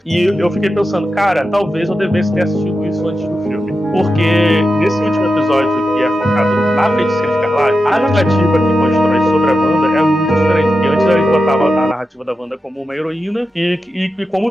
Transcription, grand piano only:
0.10 2.07 G#2 soft
0.32 0.69 D#3 soft
0.55 0.92 G#3 soft
0.77 1.14 D#4 soft
0.99 1.36 B4 soft
1.22 1.58 D#4 soft
1.44 1.80 G#3 soft
1.65 2.02 D#3 soft
1.88 2.24 G#3 soft
2.10 4.13 G#2 soft
2.32 2.68 D#3 soft
2.55 2.91 G#3 soft
2.76 3.13 D#4 soft
2.98 3.36 B4 soft
3.21 3.60 D#4 soft
3.45 3.84 G#3 soft
3.70 4.08 D#3 soft
3.93 4.17 G#3 soft
4.15 6.17 G#2 soft
4.50 5.04 G#3 soft
4.84 5.38 B4 soft
5.17 5.72 D#5 soft
5.53 6.08 G#4 soft
5.87 6.43 B4 soft
6.25 8.22 G#2 soft
6.57 7.11 G#3 soft
6.91 7.45 B3 soft
7.25 7.79 D#5 soft
7.59 8.12 G#4 soft
7.93 8.26 B4 soft
8.26 10.25 G2 soft
8.59 9.13 A#3 soft
8.93 9.46 D#5 soft
9.26 9.80 A#4 soft
9.61 10.15 D#5 soft
9.95 10.49 D#4 soft
10.29 11.92 G2 soft
10.63 11.15 A#3 soft
10.96 11.48 D#5 soft
11.27 11.80 A#4 soft
11.60 11.92 D#5 soft

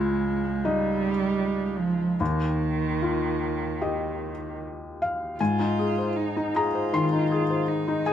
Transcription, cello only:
0.00 0.66 G#3 medium
0.65 1.80 G3 medium
1.79 2.21 F3 soft
2.19 4.60 D#3 medium
5.40 6.18 F4 soft
6.16 6.56 D#4 soft
6.55 7.69 F4 soft
7.68 8.12 D#4 soft

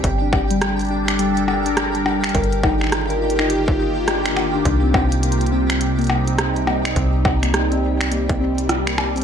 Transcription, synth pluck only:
0.22 0.30 D4 medium
0.50 0.59 G3 medium
0.90 1.04 D4 medium
1.19 1.33 G3 medium
1.66 1.74 D4 medium
1.95 2.03 G3 medium
2.35 2.48 A#4 medium
2.63 2.77 D#4 medium
3.10 3.18 A#4 medium
3.39 3.47 D#4 medium
3.79 3.92 D#4 medium
4.08 4.25 D4 medium
4.25 4.35 D#4 medium
4.37 4.54 D#4 medium
4.54 4.59 D4 medium
4.83 4.92 C4 medium
5.23 5.40 A#3 medium
5.52 5.65 C4 medium
5.99 6.09 A#3 medium
6.27 6.36 C4 medium
6.67 6.84 A#3 medium
6.96 7.10 C4 medium
7.43 7.53 A#3 medium
7.72 7.80 C4 medium
8.12 8.29 A#3 medium
8.40 8.54 C4 medium
8.87 8.98 A#3 medium
9.16 9.23 C4 medium

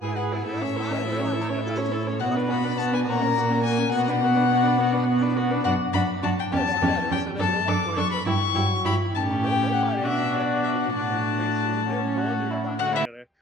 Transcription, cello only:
0.00 0.46 G#2 soft
0.47 2.22 A2 soft
2.20 3.08 B2 medium
3.07 3.93 A#2 medium
3.93 5.62 B2 medium
5.65 5.73 F#2 medium
5.93 6.01 F#2 medium
6.23 6.31 F#2 medium
6.53 6.61 E2 medium
6.82 6.90 E2 medium
7.10 7.18 E2 medium
7.39 7.47 F#2 medium
7.68 7.76 F#2 medium
7.97 8.05 F#2 medium
8.26 8.34 G2 medium
8.55 8.63 G2 medium
8.84 8.92 G2 medium
9.13 9.99 A2 medium
10.03 10.93 B2 medium
10.95 12.57 A2 medium
12.81 13.05 D3 medium

